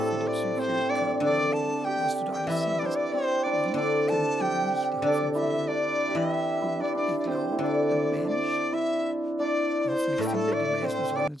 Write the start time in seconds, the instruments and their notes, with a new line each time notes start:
Already playing: guzheng A2, hammered dulcimer A3 C4 D4 E4 G4, dizi A4
0.27 dizi D5
0.57 hammered dulcimer C4, dizi C5
0.90 hammered dulcimer D4, dizi D5
1.20 guzheng D3, hammered dulcimer D4, dizi D5
1.53 dizi A5
1.85 hammered dulcimer G4, dizi G5
2.33 dizi G5
2.47 guzheng E3, hammered dulcimer E4, dizi E5
2.79 hammered dulcimer D4, dizi D5
2.86 dizi C5
2.96 dizi D5
3.13 hammered dulcimer C4, dizi C5
3.43 hammered dulcimer D4, dizi D5
3.74 guzheng D3, hammered dulcimer D4, dizi D5
4.09 hammered dulcimer A4, dizi A5
4.40 hammered dulcimer G4, dizi G5
5.02 guzheng D3, hammered dulcimer D4, dizi D5
5.35 hammered dulcimer E4, dizi E5
5.68 hammered dulcimer D4, dizi D5
6.08 hammered dulcimer G4
6.15 guzheng E3, hammered dulcimer E4, dizi E5
6.62 hammered dulcimer E4
6.80 hammered dulcimer D4, dizi D5
6.95 hammered dulcimer D4, dizi D5
7.19 dizi D5
7.27 hammered dulcimer C4, dizi C5
7.52 hammered dulcimer E4
7.59 guzheng D3, hammered dulcimer D4, dizi D5
8.25 hammered dulcimer D4, dizi D5
8.72 hammered dulcimer E4, dizi E5
9.39 hammered dulcimer D4, dizi D5
9.80 dizi D5
9.88 dizi C5
10.18 guzheng A2, hammered dulcimer A3, dizi A4
10.26 dizi G5
10.33 hammered dulcimer A3, dizi A4
10.53 dizi D5
10.82 hammered dulcimer C4, dizi C5
11.16 hammered dulcimer D4, dizi D5